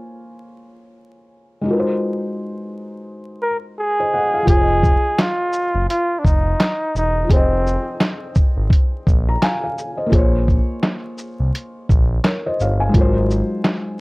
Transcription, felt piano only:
Already playing: A#3 F4 G#4 C5 C#5 F5 G#5
1.61 G#3 D#4
1.66 F4 F#4
1.70 A#4 B4
1.79 C5
4.00 C5 D#5
4.14 D#5 F#5
4.34 F5
4.43 F3 F4
4.49 G#4 C5
4.55 C#5
4.61 D#5
7.25 F3 F4
7.30 G#4 C5
7.36 D#5
9.29 A#5
9.43 F5 G#5
9.64 F5
9.97 C5 D#5
10.06 A#3 F4
10.12 G#4 C5
10.18 C#5
12.24 A#4 C#5
12.46 C5 D#5
12.61 C#5 F5
12.80 F5 G#5
12.89 G#3 D#4
12.94 F#3 F4
12.98 A#4 C5

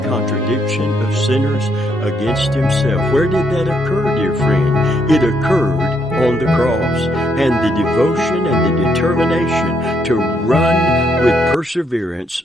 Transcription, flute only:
2.27 G#5
2.63 G#5
2.99 G#5
3.33 G#5
3.68 G#5
4.04 G#5
4.39 G#5
4.73 G#5
5.10 G#5
5.44 G#5
5.77 G#5
6.10 G#5
6.46 G#5
6.79 G#5
7.15 G#5
7.50 G#5
7.84 G#5
8.17 G#5
8.50 G#5
8.83 G#5
9.15 G#5
9.50 G#5
9.83 G#5
10.17 G#5
10.50 G#5
11.19 G#5

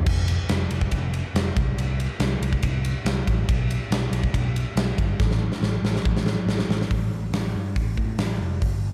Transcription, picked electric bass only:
0.06 F1
0.50 F1
0.71 F1
0.92 F1
1.35 F1
1.57 C2
1.77 C2
2.20 C2
2.41 C2
2.64 C2
3.05 C2
3.28 A1
3.49 B1
3.91 B1
4.11 B1
4.34 B1
4.76 B1
4.98 G1
5.20 A1
5.61 A1
5.83 A1
6.05 A1
6.46 A1
6.69 A1
6.90 A1
7.12 A1
7.32 A1
7.55 G2
7.76 A1
7.97 A2
8.18 A1
8.40 F1
8.62 G1
8.82 G1

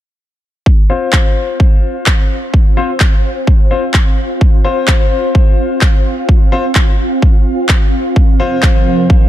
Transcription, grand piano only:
0.90 C4 F4 C5
2.77 C4 F4 C5
3.71 C4 F4 C5
4.65 C4 F4 C5
6.52 C4 F4 C5
8.40 C4 F4 C5

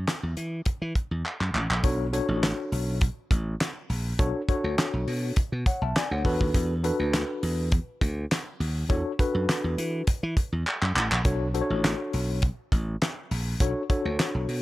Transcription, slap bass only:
0.23 E2
0.37 E3
0.66 muted slap bass stroke
0.82 E3
1.11 E2
1.40 F#2
1.54 A1
1.70 A#1
1.84 B1
2.29 A1
2.72 B1
3.31 A1
3.90 A#1
4.19 B1
4.64 D2
4.93 B1
5.07 B2
5.37 muted slap bass stroke
5.52 B2
5.82 B1
6.11 D2
6.25 E2
6.41 D#2
6.54 E2
6.99 D2
7.43 E2
8.01 D2
8.60 D#2
8.90 E2
9.35 F#2
9.64 E2
9.78 E3
10.23 E3
10.52 E2
10.82 F#2
10.96 A1
11.11 A#1
11.25 B1
11.70 A1
12.14 B1
12.72 A1
13.31 A#1
13.60 B1
14.05 D2
14.35 B1
14.48 B2

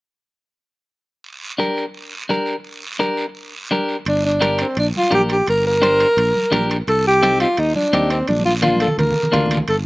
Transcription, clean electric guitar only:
1.58 D4 G4 A#4
2.29 D4 G4 A#4
2.99 D4 G4 A#4
3.71 D4 G4 A#4
4.41 D4 G4 A#4
5.11 D4 G4 A#4
5.82 D4 G4 C5
6.52 D4 G4 A#4
7.23 C4 D#4 G4
7.93 C4 D#4 G4
8.62 A#3 D4 F4
9.32 A#3 D4 F4

